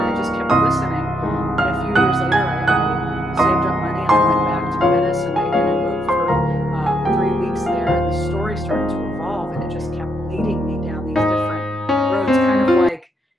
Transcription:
Already playing: C#1 C#2 G3 A#3 D#4 A#4 F5 G5 A#5 C#6 F6
0.50 C1 C2 D#5 C6 D#6
1.23 D#3 G#3 D#4
1.58 F5 F6
1.95 C1 C2 F#5 D#6 F#6
2.32 G#5 G#6
2.68 D#3 G#3 D#4 F#5 D#6 F#6
3.37 C1 C2 D#5 C6 D#6
4.09 D#3 G#3 D#4 C5 G#5 C6
4.81 C#1 C#2 F4 C#5 F5
5.36 G#4 G#5
5.53 F3 G#3 C#4 F4 C#5 F5
6.09 C5 C6
6.28 D1 D2 A#4 F5 A#5
6.86 G#4 G#5
7.05 F3 G#3 A#3 G4 G5
7.66 F4 F5
7.87 D#1 D#2 F4 C5 F5
8.71 D#3 G#3 C4 D#4 C5 D#5
9.56 D#1 D#2
10.38 D#3 G3 A#3
11.16 G#2 D#4 G#4 C5 G#5
11.89 C#4
12.28 C4
12.68 F4

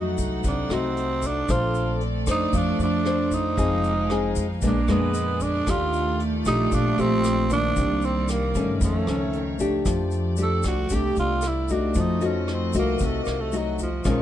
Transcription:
Already playing: F2 F#3 A3 D#4 F#4 A4 F#5
0.18 C2, kick, closed hi-hat, shaker
0.44 C2 C3 D4, kick, closed hi-hat, shaker
0.69 C2 A3 D#4 F#4, cross-stick, closed hi-hat, shaker
0.74 C4
0.97 closed hi-hat
1.22 kick, closed hi-hat, shaker
1.27 D4
1.48 A#1 A3 C4 D4 F4 A4 C5 D5, kick, cross-stick, closed hi-hat, shaker
1.75 closed hi-hat, shaker
2.01 closed hi-hat
2.27 F2 D4 A4 C5, kick, cross-stick, shaker
2.31 D#4
2.53 F2 F3, kick, closed hi-hat, shaker
2.57 D4
2.79 F2, closed hi-hat, shaker
2.83 D4
3.05 D4 A4 C5, cross-stick, closed hi-hat
3.31 D#4, kick, closed hi-hat, shaker
3.58 F1 F3 G#3 C4 D#4 G#4 F5, kick, closed hi-hat, shaker
3.84 closed hi-hat, shaker
4.10 C4 D#4 G#4, cross-stick, closed hi-hat
4.36 F2, kick, closed hi-hat, shaker
4.61 A#1 A#2 G#3 A#3 B3 D4 G#4 B4 D5, kick, closed hi-hat, shaker
4.67 D4
4.88 F2 G#3 B3 D4, cross-stick, closed hi-hat, shaker
5.14 G#3, closed hi-hat, shaker
5.40 D4, kick, closed hi-hat, shaker
5.67 D#2 D#3 A3 D4 F4 G4, kick, cross-stick, closed hi-hat, shaker
5.93 closed hi-hat, shaker
6.20 closed hi-hat
6.45 A#1 A3 D4 D#4 G4, kick, cross-stick, closed hi-hat, shaker
6.72 A#1 A#2 D4, kick, closed hi-hat, shaker
6.98 A#1 A3 C4 D4 G4, closed hi-hat, shaker
7.24 cross-stick, closed hi-hat, shaker
7.50 D#3 A#3 D4, kick, closed hi-hat, shaker
7.76 C2 C3 G3 A#3 D5, kick, closed hi-hat, shaker
8.02 C4, closed hi-hat, shaker
8.28 A#3, cross-stick, closed hi-hat, shaker
8.55 G2 D#3 A3 C#4, kick, closed hi-hat, shaker
8.80 F2 F3 A3 D#4 C#5, kick, closed hi-hat, shaker
8.84 A3
9.07 C#2 D#3 A3 C#4, cross-stick, closed hi-hat, shaker
9.33 D#3, closed hi-hat
9.59 A3 D4 G4, kick, closed hi-hat, shaker
9.86 F2 F3 A3 G4 D5, kick, cross-stick, closed hi-hat, shaker
10.11 closed hi-hat, shaker
10.37 A3 D4 G4, closed hi-hat, shaker
10.43 A4
10.63 C2, kick, cross-stick, closed hi-hat, shaker
10.68 F#4
10.89 C2 C3 A3 D4 G4, kick, closed hi-hat, shaker
10.95 G4
11.16 C2 F4, closed hi-hat, shaker
11.41 cross-stick, closed hi-hat, shaker
11.48 E4
11.68 A3 D4 D#4 F#4, kick, closed hi-hat, shaker
11.94 F2 F3 F#4 D#5, kick, closed hi-hat, shaker
12.00 D#4
12.21 A3 D#4 F#4, closed hi-hat, shaker
12.26 C#4
12.48 cross-stick, closed hi-hat
12.54 C4
12.73 C2 A3 D#4 F#4, kick, closed hi-hat, shaker
12.79 A#3
12.99 C2 C3, kick, closed hi-hat, shaker
13.05 A3
13.23 C2 A#3, cross-stick, closed hi-hat, shaker
13.40 A3
13.52 A3 D#4 F#4, closed hi-hat, shaker
13.58 F#3
13.79 F3, kick, closed hi-hat, shaker
14.04 A#1 A#2 F3 G#3 A#3 C#4 G#4 C#6, kick, cross-stick, closed hi-hat, shaker
14.09 D#3

